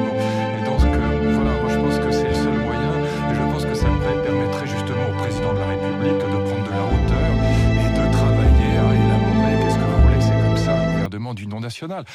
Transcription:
0.00 0.76 G3 soft
0.00 0.13 C4 soft
0.00 0.13 A4 soft
0.00 0.76 C5 soft
0.00 0.13 G5 soft
0.13 0.70 A2 medium
0.13 0.35 C4 soft
0.13 0.34 A4 soft
0.13 0.35 G5 soft
0.35 0.57 C4 soft
0.35 0.55 A4 soft
0.35 0.57 G5 soft
0.56 0.79 C4 soft
0.56 0.78 A4 soft
0.56 0.79 G5 soft
0.78 1.16 D2 medium
0.78 1.15 D2 medium
0.78 3.82 F3 soft
0.78 1.00 D4 soft
0.78 3.77 A4 medium
0.78 0.98 A4 soft
0.78 0.98 F5 medium
0.78 taiko medium
0.99 1.21 D4 medium
0.99 1.19 A4 soft
0.99 1.21 F5 soft
1.21 1.60 D2 medium
1.21 1.42 D4 soft
1.21 1.42 A4 medium
1.21 1.43 F5 soft
1.43 1.63 D4 soft
1.43 1.63 A4 soft
1.43 1.65 F5 soft
1.43 taiko soft
1.64 2.22 D2 medium
1.64 1.85 D4 soft
1.64 1.84 A4 soft
1.64 1.85 F5 soft
1.86 2.06 D4 soft
1.86 2.04 A4 soft
1.86 2.07 F5 soft
2.06 2.27 D4 soft
2.06 2.27 A4 soft
2.06 2.25 F5 soft
2.27 2.66 D2 medium
2.27 2.68 D2 medium
2.27 2.50 D4 soft
2.27 2.49 A4 soft
2.27 2.49 F5 soft
2.50 2.72 D4 soft
2.50 2.68 A4 soft
2.50 2.71 F5 soft
2.69 3.11 D2 soft
2.69 2.92 D4 soft
2.69 2.91 A4 soft
2.69 2.94 F5 soft
2.93 3.15 D4 soft
2.93 3.12 A4 soft
2.93 3.16 F5 soft
3.14 3.73 D2 medium
3.14 3.36 D4 soft
3.14 3.36 A4 soft
3.14 3.36 F5 soft
3.37 3.59 D4 soft
3.37 3.57 A4 soft
3.37 3.58 F5 soft
3.58 3.81 D4 soft
3.58 3.80 A4 soft
3.58 3.81 F5 soft
3.80 4.18 G1 medium
3.80 4.19 G2 soft
3.80 6.53 D3 soft
3.80 4.03 D4 soft
3.80 4.00 B4 soft
3.80 6.53 B4 soft
3.80 4.01 G5 soft
3.80 taiko medium
4.01 4.24 D4 soft
4.01 4.21 B4 soft
4.01 4.23 G5 soft
4.22 4.64 G2 soft
4.22 4.47 D4 soft
4.22 4.45 B4 soft
4.22 4.45 G5 soft
4.46 4.68 D4 soft
4.46 4.66 B4 soft
4.46 4.66 G5 soft
4.67 5.27 G2 soft
4.67 4.90 D4 soft
4.67 4.89 B4 soft
4.67 4.88 G5 soft
4.89 5.12 D4 soft
4.89 5.10 B4 soft
4.89 5.10 G5 soft
5.11 5.34 D4 soft
5.11 5.32 B4 soft
5.11 5.34 G5 soft
5.33 5.73 G1 soft
5.33 5.75 G2 soft
5.33 5.57 D4 soft
5.33 5.55 B4 soft
5.33 5.55 G5 soft
5.56 5.79 D4 soft
5.56 5.76 B4 soft
5.56 5.77 G5 soft
5.77 6.20 G2 soft
5.77 6.01 D4 soft
5.77 6.00 B4 soft
5.77 5.98 G5 soft
5.99 6.23 D4 soft
5.99 6.22 B4 soft
5.99 6.21 G5 soft
6.22 6.85 G2 soft
6.22 6.46 D4 soft
6.22 6.46 B4 soft
6.22 6.45 G5 soft
6.46 6.68 D4 soft
6.46 6.69 B4 soft
6.46 6.69 G5 soft
6.69 6.91 F3 soft
6.69 6.91 D4 soft
6.69 6.92 B4 soft
6.69 6.90 F5 soft
6.69 6.92 G5 soft
6.90 11.06 A1 soft
6.90 11.06 A2 soft
6.90 8.42 E3 soft
6.90 11.06 C4 soft
6.90 11.06 G4 soft
6.90 11.06 A4 soft
6.90 11.06 E5 soft
6.90 8.45 E5 medium
6.90 taiko medium
6.90 impact soft
7.58 taiko soft
8.45 9.31 G3 medium
8.45 9.33 G5 medium
8.45 taiko medium
9.32 9.76 A3 medium
9.32 9.76 A5 medium
9.77 9.98 F3 soft
9.77 9.98 F5 medium
9.98 11.06 E3 soft
9.98 11.06 E5 medium
9.98 taiko medium

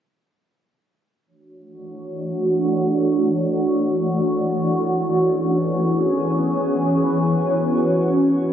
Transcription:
1.26 8.53 E3 medium
1.26 5.06 A3 medium
1.26 5.06 D4 medium
1.26 5.06 F#4 medium
1.26 8.53 C#5 medium
5.10 8.53 B3 medium
5.10 8.53 C#4 medium
5.10 7.00 G#4 medium
7.02 8.53 F#4 medium

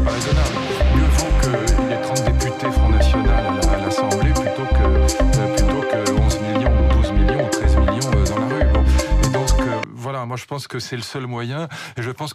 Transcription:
0.07 0.14 C4 loud
0.07 9.84 D#4 medium
0.07 high bongo medium
0.07 downlifter medium
0.18 9.84 C5 medium
0.18 shaker soft
0.32 0.43 C2 loud
0.32 mid tom medium
0.44 8.44 G5 medium
0.44 high bongo soft
0.44 high conga soft
0.44 shaker soft
0.56 0.62 C4 loud
0.70 0.75 G4 medium
0.80 0.92 C2 loud
0.80 high bongo medium
0.94 1.03 C2 medium
0.94 0.99 C4 loud
0.94 high conga soft
1.05 1.16 C2 loud
1.19 high bongo soft
1.19 high conga medium
1.19 shaker soft
1.29 1.41 G1 medium
1.43 1.48 C4 medium
1.43 mid tom medium
1.43 shaker soft
1.54 1.60 G4 medium
1.54 high bongo medium
1.67 1.76 G1 medium
1.67 shaker soft
1.78 1.84 C4 medium
1.92 high bongo soft
2.16 shaker soft
2.27 2.38 C2 loud
2.27 2.33 C4 medium
2.27 mid tom medium
2.27 high bongo medium
2.40 2.45 G4 medium
2.40 high conga soft
2.40 shaker soft
2.65 2.70 C4 loud
2.65 high bongo soft
2.76 2.87 C2 loud
2.89 2.98 C2 medium
2.89 high conga medium
3.00 3.11 C2 loud
3.00 high bongo medium
3.14 3.19 C4 loud
3.24 3.36 G1 medium
3.24 3.31 G4 medium
3.38 high bongo soft
3.49 3.55 C4 loud
3.62 3.71 G1 medium
3.62 high conga medium
3.62 shaker soft
3.73 high bongo medium
3.87 high conga medium
3.98 4.04 C4 loud
4.11 4.16 G4 medium
4.11 high bongo soft
4.11 shaker soft
4.22 4.33 C2 loud
4.22 mid tom medium
4.36 4.41 C4 loud
4.36 high conga soft
4.36 shaker soft
4.46 high bongo medium
4.71 4.82 C2 loud
4.84 4.93 C2 medium
4.84 4.89 C4 loud
4.84 high bongo soft
4.84 high conga medium
4.95 5.06 C2 loud
4.95 5.01 G4 medium
5.09 high conga medium
5.09 shaker soft
5.20 5.31 G1 medium
5.20 5.26 C4 loud
5.20 high bongo medium
5.33 mid tom medium
5.33 shaker soft
5.58 5.67 G1 medium
5.58 high bongo soft
5.58 shaker soft
5.68 5.75 C4 medium
5.82 5.87 G4 medium
5.93 high bongo medium
6.06 6.11 C4 loud
6.06 shaker soft
6.17 6.28 C2 loud
6.17 mid tom medium
6.31 high bongo soft
6.31 high conga soft
6.31 shaker soft
6.55 6.60 C4 loud
6.66 6.77 C2 loud
6.66 6.72 G4 medium
6.66 high bongo medium
6.79 6.88 C2 medium
6.79 high conga soft
6.90 7.02 C2 loud
6.90 6.97 C4 medium
7.04 high bongo soft
7.15 7.26 G1 medium
7.28 7.33 G4 medium
7.39 high bongo medium
7.53 7.58 G4 medium
7.53 high conga medium
7.53 shaker soft
7.64 7.84 C2 loud
7.64 7.67 G3 medium
7.77 7.82 C4 medium
7.77 high bongo soft
7.77 high conga medium
7.88 7.94 C4 loud
7.88 high bongo medium
8.02 shaker soft
8.12 8.24 C2 loud
8.12 8.16 C5 loud
8.12 mid tom medium
8.26 9.84 A5 medium
8.26 high bongo soft
8.26 high conga soft
8.26 shaker soft
8.37 8.43 C4 loud
8.50 8.55 G4 medium
8.61 8.72 C2 loud
8.61 high bongo medium
8.75 8.84 C2 medium
8.75 8.80 C4 loud
8.75 high conga soft
8.86 8.97 C2 loud
8.99 9.02 C5 loud
8.99 high bongo soft
8.99 high conga medium
8.99 shaker soft
9.10 9.21 G1 medium
9.23 9.28 C4 medium
9.23 mid tom medium
9.23 shaker soft
9.34 9.40 G4 medium
9.34 high bongo medium
9.48 9.57 G1 medium
9.48 shaker soft
9.59 9.65 C4 medium
9.72 high bongo soft

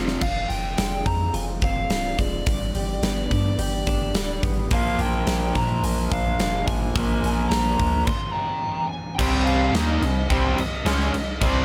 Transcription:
0.00 0.18 F1 medium
0.00 0.19 F2 medium
0.00 0.20 F2 medium
0.00 0.20 C3 medium
0.00 0.21 C3 medium
0.00 0.21 F3 medium
0.06 0.21 F3 medium
0.06 0.20 G#3 medium
0.06 0.20 C4 medium
0.06 0.19 F4 medium
0.06 snare medium
0.20 0.47 F1 medium
0.20 1.62 F2 medium
0.20 0.50 F5 medium
0.20 kick loud
0.20 crash loud
0.49 0.76 F1 medium
0.49 1.33 F4 medium
0.49 1.06 G5 loud
0.49 open hi-hat soft
0.77 1.04 F1 medium
0.77 2.18 G#3 medium
0.77 snare loud
0.77 open hi-hat medium
1.06 1.32 F2 medium
1.06 1.62 C4 medium
1.06 1.33 A#5 medium
1.06 kick medium
1.06 open hi-hat soft
1.34 1.60 F1 medium
1.34 2.47 F4 medium
1.34 1.42 G#5 medium
1.34 open hi-hat medium
1.62 1.88 F1 medium
1.62 2.47 C4 medium
1.62 2.19 F5 medium
1.62 kick medium
1.62 open hi-hat soft
1.90 2.16 C1 medium
1.90 2.47 F3 medium
1.90 snare loud
1.90 open hi-hat medium
2.18 2.44 D#1 medium
2.18 2.47 G#3 medium
2.18 3.02 D5 medium
2.18 kick medium
2.18 open hi-hat medium
2.46 2.73 G1 medium
2.46 3.88 G2 medium
2.46 kick loud
2.46 open hi-hat medium
2.75 3.01 G1 medium
2.75 3.58 G4 medium
2.75 open hi-hat medium
3.02 3.28 G1 medium
3.02 4.42 B3 medium
3.02 3.58 D5 medium
3.02 snare loud
3.02 open hi-hat medium
3.31 3.57 G2 medium
3.31 3.86 D4 medium
3.31 kick medium
3.31 open hi-hat medium
3.59 3.85 G1 medium
3.59 4.71 G4 medium
3.59 3.85 D5 medium
3.59 open hi-hat medium
3.87 4.13 G1 medium
3.87 5.55 D4 medium
3.87 4.40 D5 medium
3.87 kick medium
3.87 open hi-hat medium
4.14 4.41 D1 medium
4.14 4.71 G3 medium
4.14 snare loud
4.14 open hi-hat medium
4.43 4.69 G#1 loud
4.43 4.71 B3 medium
4.43 kick medium
4.43 open hi-hat medium
4.70 4.97 A#1 medium
4.70 6.11 A#2 medium
4.70 6.94 A#2 medium
4.70 6.95 F3 medium
4.70 6.95 A#3 loud
4.70 5.01 F5 medium
4.70 kick loud
4.70 open hi-hat medium
4.99 5.25 A#1 medium
4.99 5.82 A#4 medium
4.99 5.56 G5 medium
4.99 open hi-hat medium
5.27 5.53 A#1 medium
5.27 6.66 A#3 medium
5.27 snare loud
5.27 open hi-hat medium
5.55 5.81 A#2 medium
5.55 6.10 D4 medium
5.55 5.83 A#5 medium
5.55 kick medium
5.55 snare soft
5.55 open hi-hat medium
5.83 6.09 A#1 loud
5.83 7.22 A#4 medium
5.83 6.10 G#5 loud
5.83 open hi-hat medium
6.11 6.37 A#1 medium
6.11 7.51 D4 medium
6.11 6.66 F5 medium
6.11 kick medium
6.11 open hi-hat medium
6.38 6.65 F1 medium
6.38 7.79 F3 medium
6.38 snare loud
6.38 open hi-hat medium
6.67 6.93 G#1 medium
6.67 7.50 A#3 medium
6.67 7.47 G#5 medium
6.67 kick medium
6.67 open hi-hat medium
6.95 7.21 A#1 medium
6.95 8.07 A#2 medium
6.95 8.06 A#2 medium
6.95 8.06 F3 medium
6.95 8.07 A#3 loud
6.95 kick loud
6.95 open hi-hat medium
7.23 7.49 A#1 medium
7.23 8.07 A#4 medium
7.23 open hi-hat medium
7.49 7.77 A#1 medium
7.49 8.07 A#3 medium
7.49 8.05 A#5 medium
7.49 snare loud
7.49 open hi-hat medium
7.79 8.05 D2 medium
7.79 8.07 D4 medium
7.79 kick medium
7.79 open hi-hat medium
8.05 8.32 C6 loud
8.05 kick loud
8.05 crash medium
8.32 8.89 G5 loud
8.32 8.85 A#5 loud
8.89 9.15 G#5 loud
9.16 9.71 C2 medium
9.16 9.74 C3 medium
9.16 9.74 G3 loud
9.16 9.44 G5 loud
9.16 kick loud
9.16 crash loud
9.16 crash medium
9.20 9.74 C4 loud
9.45 9.74 F5 medium
9.45 crash medium
9.73 9.99 D#2 medium
9.73 10.02 D#3 medium
9.73 10.02 A#3 loud
9.73 10.02 D#4 medium
9.73 10.32 D#5 medium
9.73 snare loud
9.73 crash medium
10.02 10.28 C2 medium
10.02 10.25 C3 medium
10.02 10.25 G3 medium
10.02 crash medium
10.29 10.56 C2 loud
10.29 10.56 C3 medium
10.29 10.58 G3 medium
10.29 10.58 C4 loud
10.29 10.59 G5 loud
10.29 kick loud
10.29 crash medium
10.57 10.84 C2 soft
10.57 11.42 D#5 loud
10.57 muted overdriven electric guitar stroke medium
10.57 crash medium
10.85 11.11 C#2 medium
10.85 11.13 C#3 medium
10.85 11.13 G#3 medium
10.85 11.13 C#4 loud
10.85 snare loud
10.85 crash medium
11.00 snare soft
11.13 11.40 C2 soft
11.13 muted overdriven electric guitar stroke medium
11.13 crash medium
11.41 11.64 C2 medium
11.41 11.64 C3 loud
11.41 11.64 G3 medium
11.41 11.64 C4 loud
11.41 11.64 D5 loud
11.41 kick loud
11.41 crash medium

